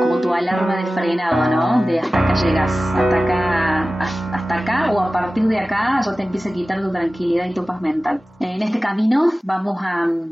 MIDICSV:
0, 0, Header, 1, 2, 480
1, 0, Start_track
1, 0, Key_signature, 5, "major"
1, 0, Tempo, 794702
1, 792, Tempo, 815217
1, 1273, Time_signature, 3, 2, 24, 8
1, 5090, End_track
2, 0, Start_track
2, 0, Title_t, "Grand piano"
2, 0, Program_c, 0, 0
2, 0, Note_on_c, 0, 59, 68
2, 0, Note_on_c, 0, 66, 69
2, 0, Note_on_c, 0, 71, 87
2, 169, Note_off_c, 0, 59, 0
2, 307, Note_on_c, 0, 54, 61
2, 646, Note_off_c, 0, 54, 0
2, 770, Note_off_c, 0, 66, 0
2, 790, Note_off_c, 0, 71, 0
2, 794, Note_on_c, 0, 47, 64
2, 1131, Note_off_c, 0, 47, 0
2, 1276, Note_on_c, 0, 35, 66
2, 1276, Note_on_c, 0, 42, 70
2, 1411, Control_c, 0, 64, 127
2, 1760, Note_on_c, 0, 66, 55
2, 1773, Note_on_c, 0, 71, 50
2, 1784, Note_on_c, 0, 75, 52
2, 4035, Note_off_c, 0, 35, 0
2, 4036, Note_off_c, 0, 42, 0
2, 4520, Note_off_c, 0, 66, 0
2, 4532, Note_off_c, 0, 71, 0
2, 4544, Note_off_c, 0, 75, 0
2, 5090, End_track
0, 0, End_of_file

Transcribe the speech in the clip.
como tu alarma de frenado, ¿no? De hasta acá llegas, hasta acá, hasta acá o a partir de acá ya te empieza a quitar tu tranquilidad y tu paz mental. En este camino vamos a